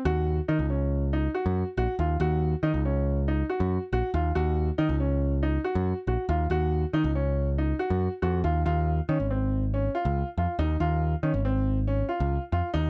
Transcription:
<<
  \new Staff \with { instrumentName = "Grand piano" } { \time 5/4 \key ees \dorian \tempo 4 = 140 ges'4 ees'8 des'4 ees'8 ges'4 ges'8 f'8 | ges'4 ees'8 des'4 ees'8 ges'4 ges'8 f'8 | ges'4 ees'8 des'4 ees'8 ges'4 ges'8 f'8 | ges'4 ees'8 des'4 ees'8 ges'4 ges'8 f'8 |
f'4 des'8 c'4 des'8 f'4 f'8 ees'8 | f'4 des'8 c'4 des'8 f'4 f'8 ees'8 | }
  \new Staff \with { instrumentName = "Picked electric bass" } { \clef bass \time 5/4 \key ees \dorian ees,4 ees16 des,2 ges,8 r16 bes,,16 r16 ees,8 | ees,4 ees16 des,2 ges,8 r16 bes,,16 r16 ees,8 | ees,4 ees16 des,2 ges,8 r16 bes,,16 r16 ees,8 | ees,4 ees16 des,2 ges,8 r16 f,8 ees,8 |
ees,4 ees16 aes,,2 des,8 r16 f,16 r16 ees,8 | ees,4 ees16 aes,,2 des,8 r16 f,16 r16 ees,8 | }
>>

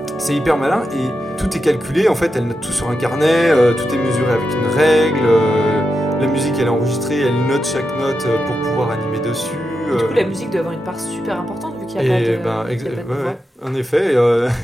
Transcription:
<<
  \new Staff \with { instrumentName = "Cornet" } { \time 3/4 \key d \major \tempo 4 = 70 cis''4 d''4 r8 a'8 | \key g \lydian d''4. cis''8 b'4 | a'4 bes'4 r8 bes'8 | d''4. cis''8 b'4 |
a'2 r4 | }
  \new Staff \with { instrumentName = "French horn section" } { \time 3/4 \key d \major fis'2. | \key g \lydian fis'2. | g'2. | a'2 e'4 |
e'2~ e'8 r8 | }
  \new Staff \with { instrumentName = "Trombone section" } { \time 3/4 \key d \major a2. | \key g \lydian b2. | d'2. | d'2 d'4 |
cis'2~ cis'8 r8 | }
  \new Staff \with { instrumentName = "Trombone" } { \clef bass \time 3/4 \key d \major d2~ d8 r8 | \key g \lydian d2.~ | d2. | d2 e4 |
e2~ e8 r8 | }
  \new Staff \with { instrumentName = "Tuba" } { \clef bass \time 3/4 \key d \major fis,,2. | \key g \lydian g,,2.~ | g,,2. | fis,,2 g,,4 |
a,,2~ a,,8 r8 | }
>>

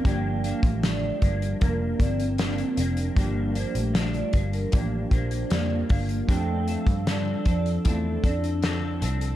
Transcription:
<<
  \new Staff \with { instrumentName = "Vibraphone" } { \time 4/4 \key g \dorian \tempo 4 = 77 g''8 f''8 d''8 d''16 r16 bes'8 d''16 r4 r16 | r8 c''16 r8 d''16 r16 bes'16 r8 c''8 d''16 r16 f''16 r16 | g''8 f''8 d''8 d''16 r16 a'8 d''16 r4 r16 | }
  \new Staff \with { instrumentName = "Synth keys" } { \time 4/4 \key g \dorian <f g d' g'>4~ <f g d' g'>16 r8. <f bes d' bes'>4~ <f bes d' bes'>16 r8. | <f g d' g'>4~ <f g d' g'>16 r8. <f bes d' g'>4~ <f bes d' g'>16 r8. | <f c' d' g' a'>4~ <f c' d' g' a'>16 r8. <c' d' e' f'>4~ <c' d' e' f'>16 r8. | }
  \new Staff \with { instrumentName = "Clean electric guitar" } { \time 4/4 \key g \dorian <g, f bes d'>8 <f bes d'>8 <g, f d'>8 <f bes d'>8 <g, f bes d'>8 <f bes d'>8 <g, f bes d'>8 <f bes d'>8 | <g, f bes d'>8 <f bes d'>8 <g, f d'>8 <f bes d'>8 <g, f bes d'>8 <f bes d'>8 <g, f bes d'>8 <f bes d'>8 | <f c' d' a'>8 <c' d' a'>8 <f c' d' a'>8 <c' d' a'>8 <c' d' a'>8 <c' d' a'>8 <f c' d' a'>8 <c' d' a'>8 | }
  \new Staff \with { instrumentName = "Soft synth lead" } { \time 4/4 \key g \dorian bes8. a8. g8 bes8 c'4. | bes8. a8. g8 bes8 bes4. | a8. g8. f8 a8 d'4 r8 | }
  \new Staff \with { instrumentName = "Picked electric bass" } { \clef bass \time 4/4 \key g \dorian g,,8. a,,8. g,,8 f,,8 g,,4 f,,8 | g,,8. bes,,8. g,,8 a,,8 bes,,8 f,8 g,,8 | f,8. g,8. f,8 e,8 f,4 c,8 | }
  \new DrumStaff \with { instrumentName = "Drums" } \drummode { \time 4/4 <hh bd>8 hh16 <hh bd>16 <hh sn>8 <hh bd>16 hh16 <hh bd>8 <hh bd>16 hh16 <hh sn>16 hh16 hh16 hh16 | <hh bd>8 hh16 hh16 <hh sn>16 hh16 <hh bd>16 hh16 <hh bd>8 <hh bd>16 hh16 <hh sn>8 <hho bd>16 hh16 | <hh bd>8 hh16 <hh bd>16 <hh sn>8 <hh bd>16 hh16 <hh bd>8 <hh bd>16 hh16 <hh sn>8 hh16 hh16 | }
>>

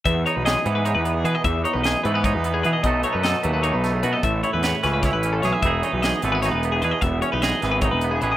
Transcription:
<<
  \new Staff \with { instrumentName = "Clean electric guitar" } { \time 7/8 \key e \major \tempo 4 = 151 e''8 cis''16 b'16 dis''8 b'16 b'16 cis''16 b'8 gis'16 b'16 dis''16 | e''8 cis''16 b'16 dis''8 b'16 b'16 cis''16 b'8 gis'16 b'16 dis''16 | dis''8 cis''16 b'16 dis''8 b'16 b'16 cis''16 b'8 gis'16 b'16 dis''16 | e''8 cis''16 b'16 cis''8 b'16 b'16 cis''16 b'8 a'16 cis''16 e''16 |
e''8 cis''16 b'16 dis''8 b'16 b'16 cis''16 b'8 gis'16 b'16 dis''16 | e''8 cis''16 b'16 dis''8 b'16 b'16 cis''16 b'8 gis'16 b'16 dis''16 | }
  \new Staff \with { instrumentName = "Clean electric guitar" } { \time 7/8 \key e \major << { r8 dis'8 gis'8 b8 dis'8 b8 gis'8 | r8 dis'8 gis'8 a16 b16 dis'8 b8 gis'8 | <fis a dis' a'>8 dis'8 a'8 a8 dis'8 a8 fis'16 a'16 | r8 e'8 b'8 cis'8 e'8 cis'8 gis'8 |
<e b dis' gis'>8 dis'8 gis'8 a16 b16 dis'8 b8 gis'8 | r8 cis'16 dis'16 gis'8 b8 dis'8 b8 gis'8 | } \\ { e,4. e4. b,8 | e,4. e4. b,8 | b,4. fis4. fis,8 | a,4. e4. e8 |
e,4. e4. b,8 | e,4. e4. b,8 | } >> }
  \new Staff \with { instrumentName = "Picked electric bass" } { \clef bass \time 7/8 \key e \major e,8 r16 b,,8 r16 gis,8. e,8. e16 r16 | e,8 r16 b,,8 r16 gis,8. e,8. e16 r16 | b,,8 r16 fis,8 r16 dis,8. b,,8. b,16 r16 | a,,8 r16 e,8 r16 cis,8. a,,8. b,,16 r16 |
e,,8 r16 b,,8 r16 gis,,8. e,,8. e,16 r16 | e,,8 r16 b,,8 r16 gis,,8. e,,8. a,,16 r16 | }
  \new DrumStaff \with { instrumentName = "Drums" } \drummode { \time 7/8 <hh bd>8 hh8 <hh sn>8 hh8 hh8 hh8 hh8 | <hh bd>8 hh8 <hh sn>8 hh8 <hh bd>8 hh8 hh8 | <hh bd>8 hh8 <hh sn>8 hh8 hh8 <hh sn>8 hh8 | <hh bd>8 hh8 <hh sn>8 <hh sn>8 <hh bd sn>8 hh8 <hh sn>8 |
<hh bd>8 hh8 <hh sn>8 hh8 <hh sn>8 hh8 hh8 | <hh bd>8 hh8 <hh sn>8 <hh sn>8 <hh bd>8 hh8 hh8 | }
>>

